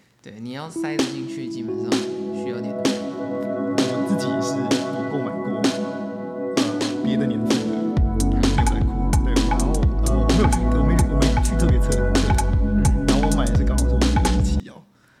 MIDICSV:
0, 0, Header, 1, 5, 480
1, 0, Start_track
1, 0, Key_signature, 3, "minor"
1, 0, Tempo, 465116
1, 543, Time_signature, 4, 2, 24, 8
1, 15065, End_track
2, 0, Start_track
2, 0, Title_t, "Ambient pad"
2, 0, Program_c, 0, 92
2, 543, Note_on_c, 0, 56, 78
2, 727, Note_on_c, 0, 76, 78
2, 747, Note_on_c, 0, 61, 86
2, 1180, Note_on_c, 0, 66, 80
2, 1274, Note_on_c, 0, 71, 70
2, 2455, Note_on_c, 0, 45, 82
2, 4379, Note_off_c, 0, 45, 0
2, 6301, Note_on_c, 0, 59, 77
2, 6303, Note_off_c, 0, 56, 0
2, 6306, Note_off_c, 0, 61, 0
2, 6476, Note_on_c, 0, 64, 84
2, 6659, Note_on_c, 0, 69, 87
2, 7083, Note_off_c, 0, 76, 0
2, 7086, Note_off_c, 0, 66, 0
2, 7087, Note_off_c, 0, 71, 0
2, 7187, Note_on_c, 0, 78, 90
2, 8219, Note_on_c, 0, 56, 85
2, 8223, Note_off_c, 0, 69, 0
2, 8268, Note_on_c, 0, 61, 91
2, 8354, Note_on_c, 0, 66, 84
2, 8833, Note_on_c, 0, 76, 66
2, 9001, Note_off_c, 0, 78, 0
2, 9003, Note_off_c, 0, 59, 0
2, 9005, Note_off_c, 0, 64, 0
2, 9113, Note_on_c, 0, 71, 87
2, 13978, Note_on_c, 0, 59, 73
2, 13981, Note_off_c, 0, 56, 0
2, 13982, Note_off_c, 0, 61, 0
2, 14212, Note_on_c, 0, 78, 78
2, 14242, Note_on_c, 0, 64, 81
2, 14639, Note_off_c, 0, 71, 0
2, 14762, Note_off_c, 0, 66, 0
2, 14765, Note_off_c, 0, 76, 0
2, 15065, Note_off_c, 0, 59, 0
2, 15065, Note_off_c, 0, 64, 0
2, 15065, Note_off_c, 0, 78, 0
2, 15065, End_track
3, 0, Start_track
3, 0, Title_t, "Tine electric piano"
3, 0, Program_c, 1, 4
3, 728, Control_c, 1, 64, 127
3, 782, Note_on_c, 1, 64, 62
3, 1738, Note_on_c, 1, 66, 58
3, 1906, Note_off_c, 1, 64, 0
3, 2476, Control_c, 1, 64, 0
3, 2659, Note_off_c, 1, 66, 0
3, 6470, Control_c, 1, 64, 127
3, 6784, Note_on_c, 1, 62, 77
3, 7263, Note_on_c, 1, 57, 76
3, 7907, Note_off_c, 1, 62, 0
3, 8234, Control_c, 1, 64, 0
3, 8386, Note_off_c, 1, 57, 0
3, 8391, Control_c, 1, 64, 127
3, 8464, Note_on_c, 1, 61, 59
3, 9587, Note_off_c, 1, 61, 0
3, 10156, Control_c, 1, 64, 0
3, 10308, Control_c, 1, 64, 127
3, 10624, Note_on_c, 1, 59, 69
3, 11747, Note_off_c, 1, 59, 0
3, 12076, Control_c, 1, 64, 0
3, 12265, Control_c, 1, 64, 127
3, 13021, Note_on_c, 1, 56, 77
3, 13994, Control_c, 1, 64, 0
3, 14145, Note_off_c, 1, 56, 0
3, 14156, Control_c, 1, 64, 127
3, 14466, Note_on_c, 1, 62, 63
3, 14675, Note_on_c, 1, 54, 51
3, 14812, Note_on_c, 1, 56, 53
3, 15065, Note_off_c, 1, 54, 0
3, 15065, Note_off_c, 1, 56, 0
3, 15065, Note_off_c, 1, 62, 0
3, 15065, End_track
4, 0, Start_track
4, 0, Title_t, "Detuned saw bass"
4, 0, Program_c, 2, 39
4, 8223, Note_on_c, 2, 30, 95
4, 10132, Note_off_c, 2, 30, 0
4, 10144, Note_on_c, 2, 33, 96
4, 11092, Note_off_c, 2, 33, 0
4, 11104, Note_on_c, 2, 33, 91
4, 11812, Note_off_c, 2, 33, 0
4, 11823, Note_on_c, 2, 33, 77
4, 12049, Note_off_c, 2, 33, 0
4, 12063, Note_on_c, 2, 30, 94
4, 13972, Note_off_c, 2, 30, 0
4, 13982, Note_on_c, 2, 35, 93
4, 14945, Note_on_c, 2, 37, 95
4, 14961, Note_off_c, 2, 35, 0
4, 15065, Note_off_c, 2, 37, 0
4, 15065, End_track
5, 0, Start_track
5, 0, Title_t, "Drums"
5, 1022, Note_on_c, 9, 38, 92
5, 1125, Note_off_c, 9, 38, 0
5, 1981, Note_on_c, 9, 38, 94
5, 2084, Note_off_c, 9, 38, 0
5, 2941, Note_on_c, 9, 38, 97
5, 3044, Note_off_c, 9, 38, 0
5, 3902, Note_on_c, 9, 38, 96
5, 4006, Note_off_c, 9, 38, 0
5, 4861, Note_on_c, 9, 38, 101
5, 4964, Note_off_c, 9, 38, 0
5, 5822, Note_on_c, 9, 38, 100
5, 5926, Note_off_c, 9, 38, 0
5, 6782, Note_on_c, 9, 38, 103
5, 6885, Note_off_c, 9, 38, 0
5, 7026, Note_on_c, 9, 38, 57
5, 7129, Note_off_c, 9, 38, 0
5, 7745, Note_on_c, 9, 38, 99
5, 7848, Note_off_c, 9, 38, 0
5, 8223, Note_on_c, 9, 36, 103
5, 8326, Note_off_c, 9, 36, 0
5, 8463, Note_on_c, 9, 42, 53
5, 8566, Note_off_c, 9, 42, 0
5, 8703, Note_on_c, 9, 38, 98
5, 8806, Note_off_c, 9, 38, 0
5, 8856, Note_on_c, 9, 36, 94
5, 8856, Note_on_c, 9, 77, 60
5, 8942, Note_off_c, 9, 77, 0
5, 8942, Note_on_c, 9, 42, 54
5, 8942, Note_on_c, 9, 77, 54
5, 8959, Note_off_c, 9, 36, 0
5, 9046, Note_off_c, 9, 42, 0
5, 9046, Note_off_c, 9, 77, 0
5, 9096, Note_on_c, 9, 36, 55
5, 9199, Note_off_c, 9, 36, 0
5, 9423, Note_on_c, 9, 36, 100
5, 9423, Note_on_c, 9, 42, 53
5, 9423, Note_on_c, 9, 77, 37
5, 9526, Note_off_c, 9, 36, 0
5, 9527, Note_off_c, 9, 42, 0
5, 9527, Note_off_c, 9, 77, 0
5, 9663, Note_on_c, 9, 38, 99
5, 9663, Note_on_c, 9, 42, 30
5, 9766, Note_off_c, 9, 38, 0
5, 9766, Note_off_c, 9, 42, 0
5, 9817, Note_on_c, 9, 77, 59
5, 9903, Note_on_c, 9, 42, 53
5, 9920, Note_off_c, 9, 77, 0
5, 10006, Note_off_c, 9, 42, 0
5, 10056, Note_on_c, 9, 42, 30
5, 10143, Note_on_c, 9, 36, 108
5, 10160, Note_off_c, 9, 42, 0
5, 10246, Note_off_c, 9, 36, 0
5, 10386, Note_on_c, 9, 42, 54
5, 10489, Note_off_c, 9, 42, 0
5, 10624, Note_on_c, 9, 38, 103
5, 10727, Note_off_c, 9, 38, 0
5, 10775, Note_on_c, 9, 77, 58
5, 10776, Note_on_c, 9, 36, 101
5, 10862, Note_off_c, 9, 77, 0
5, 10862, Note_on_c, 9, 42, 54
5, 10862, Note_on_c, 9, 77, 50
5, 10879, Note_off_c, 9, 36, 0
5, 10965, Note_off_c, 9, 42, 0
5, 10965, Note_off_c, 9, 77, 0
5, 11340, Note_on_c, 9, 42, 56
5, 11340, Note_on_c, 9, 77, 36
5, 11343, Note_on_c, 9, 36, 104
5, 11443, Note_off_c, 9, 42, 0
5, 11443, Note_off_c, 9, 77, 0
5, 11447, Note_off_c, 9, 36, 0
5, 11579, Note_on_c, 9, 38, 103
5, 11579, Note_on_c, 9, 42, 29
5, 11682, Note_off_c, 9, 38, 0
5, 11682, Note_off_c, 9, 42, 0
5, 11731, Note_on_c, 9, 77, 54
5, 11736, Note_on_c, 9, 36, 63
5, 11818, Note_on_c, 9, 42, 52
5, 11835, Note_off_c, 9, 77, 0
5, 11840, Note_off_c, 9, 36, 0
5, 11922, Note_off_c, 9, 42, 0
5, 11970, Note_on_c, 9, 42, 31
5, 12063, Note_on_c, 9, 36, 114
5, 12073, Note_off_c, 9, 42, 0
5, 12166, Note_off_c, 9, 36, 0
5, 12301, Note_on_c, 9, 42, 53
5, 12404, Note_off_c, 9, 42, 0
5, 12540, Note_on_c, 9, 38, 104
5, 12643, Note_off_c, 9, 38, 0
5, 12692, Note_on_c, 9, 77, 55
5, 12696, Note_on_c, 9, 36, 100
5, 12780, Note_off_c, 9, 77, 0
5, 12780, Note_on_c, 9, 42, 56
5, 12780, Note_on_c, 9, 77, 48
5, 12799, Note_off_c, 9, 36, 0
5, 12883, Note_off_c, 9, 42, 0
5, 12883, Note_off_c, 9, 77, 0
5, 12934, Note_on_c, 9, 36, 60
5, 13038, Note_off_c, 9, 36, 0
5, 13261, Note_on_c, 9, 42, 56
5, 13261, Note_on_c, 9, 77, 34
5, 13262, Note_on_c, 9, 36, 106
5, 13364, Note_off_c, 9, 42, 0
5, 13364, Note_off_c, 9, 77, 0
5, 13365, Note_off_c, 9, 36, 0
5, 13503, Note_on_c, 9, 38, 105
5, 13503, Note_on_c, 9, 42, 30
5, 13606, Note_off_c, 9, 38, 0
5, 13606, Note_off_c, 9, 42, 0
5, 13655, Note_on_c, 9, 77, 55
5, 13742, Note_on_c, 9, 42, 52
5, 13758, Note_off_c, 9, 77, 0
5, 13845, Note_off_c, 9, 42, 0
5, 13897, Note_on_c, 9, 42, 29
5, 13982, Note_on_c, 9, 36, 110
5, 14000, Note_off_c, 9, 42, 0
5, 14085, Note_off_c, 9, 36, 0
5, 14223, Note_on_c, 9, 42, 49
5, 14326, Note_off_c, 9, 42, 0
5, 14463, Note_on_c, 9, 38, 105
5, 14567, Note_off_c, 9, 38, 0
5, 14616, Note_on_c, 9, 36, 99
5, 14616, Note_on_c, 9, 77, 55
5, 14705, Note_off_c, 9, 77, 0
5, 14705, Note_on_c, 9, 38, 59
5, 14705, Note_on_c, 9, 42, 50
5, 14705, Note_on_c, 9, 77, 47
5, 14719, Note_off_c, 9, 36, 0
5, 14808, Note_off_c, 9, 38, 0
5, 14808, Note_off_c, 9, 42, 0
5, 14808, Note_off_c, 9, 77, 0
5, 14856, Note_on_c, 9, 36, 57
5, 14959, Note_off_c, 9, 36, 0
5, 15065, End_track
0, 0, End_of_file